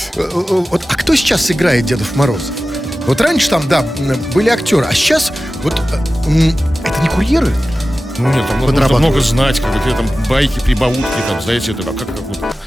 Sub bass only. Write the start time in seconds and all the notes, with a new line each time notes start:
5.71 A1
6.24 G1
6.59 D2
7.11 B1
7.63 A1
8.50 E1
9.03 D1
9.55 E1
9.90 G1
10.42 E1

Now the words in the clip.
э, Вот, а кто сейчас играет Дедов Морозов? Вот раньше там, да, были актеры, а сейчас вот... э, Это не курьеры? Ну нет, там нужно много знать, как бы какие там байки, прибаутки, там, знаете, это как, как, как вот